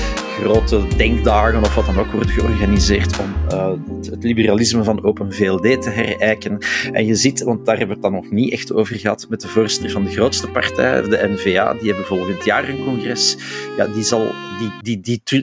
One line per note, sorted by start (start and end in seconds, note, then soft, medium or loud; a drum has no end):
0.00 0.12 G1 medium
0.00 0.88 F3 medium
0.00 0.88 G#3 medium
0.00 0.92 G#3 medium
0.00 0.54 A#3 medium
0.00 0.54 D#4 medium
0.00 2.36 D#4 medium
0.00 0.88 G4 medium
0.00 0.54 A#4 medium
0.00 0.88 A#4 medium
0.00 0.20 C#5 medium
0.17 0.55 C5 loud
0.17 clap loud
0.17 closed hi-hat medium
0.54 0.86 C2 loud
0.54 0.65 F4 medium
0.54 kick medium
0.54 closed hi-hat medium
0.77 1.31 G4 medium
0.91 1.99 C#2 loud
0.91 2.38 C#3 medium
0.91 1.91 G#3 medium
0.91 2.38 C4 medium
0.91 1.92 C4 medium
0.91 1.92 D#4 medium
0.91 3.85 F4 medium
0.91 1.92 F4 medium
0.91 kick loud
0.91 closed hi-hat medium
1.28 1.68 G#4 medium
1.28 closed hi-hat medium
1.65 2.05 C5 loud
1.65 clap loud
1.65 closed hi-hat medium
2.03 2.11 C2 soft
2.03 3.51 F4 medium
2.24 2.37 C2 medium
2.24 kick medium
2.40 2.58 D#2 loud
2.40 3.86 D#3 medium
2.40 2.70 G#3 medium
2.40 2.71 A#3 medium
2.40 3.86 C#4 medium
2.40 2.71 C#4 medium
2.40 2.71 F4 medium
2.40 3.86 G#4 medium
2.40 closed hi-hat medium
2.61 2.74 C#2 medium
2.76 2.95 D#2 loud
2.76 3.50 G#3 medium
2.76 3.50 A#3 medium
2.76 3.51 C#4 medium
2.76 3.51 F4 medium
2.76 kick medium
2.76 closed hi-hat medium
2.98 3.11 F2 loud
3.14 3.22 D#2 soft
3.14 clap loud
3.14 closed hi-hat medium
3.35 3.48 D#2 medium
3.51 3.82 D#3 loud
3.51 closed hi-hat medium
3.87 5.69 F2 medium
3.87 5.69 G#3 medium
3.87 5.69 A#3 medium
3.87 5.70 C4 medium
3.87 5.70 D#4 medium
3.87 5.70 G4 medium
5.31 5.38 B4 medium
5.37 6.47 C5 loud
5.73 6.84 F2 soft
5.73 6.84 G#3 soft
5.73 6.83 A#3 soft
5.73 6.85 C4 soft
5.73 6.85 D#4 soft
5.73 6.85 G4 medium
6.83 9.76 C3 medium
6.83 9.76 A#3 medium
6.83 9.77 C#4 medium
6.83 9.77 E4 medium
6.83 9.78 G4 medium
9.44 9.67 F4 medium
9.66 10.20 G4 medium
9.80 12.72 F2 medium
9.80 9.88 G3 soft
9.80 12.73 A#3 medium
9.80 12.73 C4 medium
9.80 12.73 D#4 medium
9.80 12.74 G4 medium
9.87 12.76 G#3 medium
10.19 10.31 G#4 medium
10.30 10.42 G4 medium
10.40 10.49 F4 medium
10.48 10.57 G4 medium
10.56 10.94 C5 loud
10.92 11.87 A#4 loud
11.88 12.05 C#5 loud
12.04 12.42 C5 loud
12.41 12.63 F4 medium
12.62 13.14 G4 medium
12.76 14.81 C#3 medium
12.76 14.81 G#3 medium
12.76 14.81 C4 medium
12.76 14.81 D#4 medium
12.76 14.81 F4 medium
13.15 13.31 G4 medium
13.52 14.11 G#4 medium
14.10 14.81 F4 medium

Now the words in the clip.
grote denkdagen of wat dan ook worden georganiseerd om uh, het, het, liberalisme van Open VLD te herijken. En je ziet, want daar hebben we het dan nog niet echt over gehad met de voorzitter van de grootste partij, de NVA, die hebben volgend jaar een congres. Ja, die zal, die, die, die